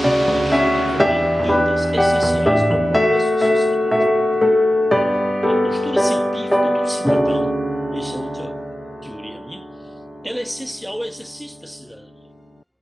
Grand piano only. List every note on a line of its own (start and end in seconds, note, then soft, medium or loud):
0.00 0.04 C#3 loud
0.00 0.40 C#3 medium
0.00 1.03 D3 medium
0.00 0.04 F#4 medium
0.00 0.04 D5 loud
0.04 0.40 F#4 medium
0.04 0.40 D5 medium
0.52 0.88 C#4 medium
0.52 0.88 F#4 medium
0.52 0.88 E5 medium
1.00 1.69 E3 medium
1.00 1.36 D4 medium
1.00 1.36 G4 medium
1.00 1.37 E5 loud
1.48 1.85 D4 medium
1.48 1.85 G4 medium
1.48 1.85 B4 medium
1.97 2.33 D4 medium
1.97 2.34 G4 medium
1.97 2.34 F#5 medium
2.46 2.82 D4 medium
2.46 2.82 G4 medium
2.46 2.82 E5 medium
2.94 3.31 A3 medium
2.94 3.31 F#4 medium
2.94 3.31 E5 loud
3.41 3.79 A3 medium
3.41 3.79 F#4 medium
3.41 3.79 E5 medium
3.91 4.29 A3 medium
3.91 4.29 F#4 medium
3.91 4.29 E5 medium
4.41 4.79 A3 medium
4.41 4.79 F#4 medium
4.41 4.79 A4 medium
4.91 5.66 G2 medium
4.91 5.30 B3 medium
4.91 5.30 G4 medium
4.91 5.30 D5 medium
5.43 5.83 B3 medium
5.43 5.83 G4 medium
5.43 5.83 A4 medium
5.96 6.37 B3 medium
5.96 6.37 G4 medium
5.96 6.37 D5 medium
6.51 6.93 B3 medium
6.51 6.93 G4 medium
6.51 6.93 D5 medium
7.05 11.86 D2 medium
7.05 11.84 C#3 medium
7.05 11.86 F#4 medium
7.09 11.88 D5 medium